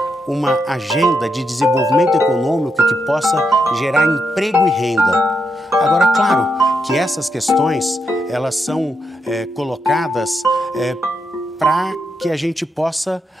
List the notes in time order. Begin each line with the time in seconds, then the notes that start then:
Already playing: C5 F5 C6
0.46 C5 F5 D6
0.90 D5 A#5
1.02 A4 F5 C6
1.61 C5 A5
1.77 D5 A#5
1.92 C5 A5
2.07 A#4 G5
2.20 A4 C5 F5
2.79 A#4 A#5 F6
3.23 G5 E6
3.37 A#4 D5 F5 D6
3.52 E5 C6
3.66 F5 D6
3.96 A#4 D5 A#5 F6
4.54 A#4 G5 A#5
4.98 A5 F6
5.13 A#4 D5 G5 E6
5.72 A#4 D5 G5 D6
5.87 G5 E6
6.01 A5 F6
6.15 G5 E6
6.29 C4 G4 E5 G5 D6
6.60 E5 C6
6.89 D4 F4 D5 A#5
7.48 C4 E4 A#4 G5
8.08 F4 A4 F5
8.67 C4
9.26 F4
9.86 F4 A5
10.16 F4
10.45 C5 C6
10.75 F4
11.03 F5 D6
11.33 F4
11.63 E4 C6
11.92 G4
12.21 C5